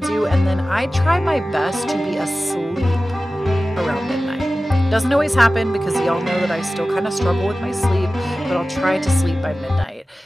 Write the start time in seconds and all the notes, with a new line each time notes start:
Already playing: G2 D3 G3
0.00 D4, tabla te
0.22 G2
0.31 C4, tabla na, tabla ge
0.84 D3
0.94 G4, tabla tin, tabla ge
1.25 G4, tabla na
1.46 G3
1.56 G4, tabla na
1.73 A#3
1.88 D4, tabla na
2.08 G3
2.19 G4, tabla tin
2.50 tabla na
2.70 G2
2.76 C4
2.82 A#3, tabla tin, tabla ge
3.14 G4, tabla na
3.30 D3
3.46 G#3, tabla na, tabla ge
3.76 A#3
3.91 G3
4.09 C4, tabla te
4.24 tabla te
4.40 D4, tabla ke
4.55 G3, tabla te
4.70 C4, tabla na, tabla ge
5.02 G4
5.16 G2
5.33 G4, tabla tin, tabla ge
5.65 G4
5.78 D3
5.94 A#3, tabla na
6.26 G3
6.38 G3
6.58 G4, tabla tin
6.90 G4, tabla na
7.01 G3
7.19 A#3, tabla tin, tabla ge
7.52 G4
7.61 G2
7.83 G#3, tabla na, tabla ge
8.14 A#3
8.23 D3
8.38 D4
8.45 C4, tabla te
8.61 tabla te
8.76 D4, tabla ke
8.85 G3
8.92 tabla te
9.06 C4, tabla na, tabla ge
9.46 G3
9.69 G4, tabla tin, tabla ge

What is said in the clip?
do. And then I try my best to be asleep around midnight. Doesn't always happen because y'all know that I still kind of struggle with my sleep, but I'll try to sleep by midnight.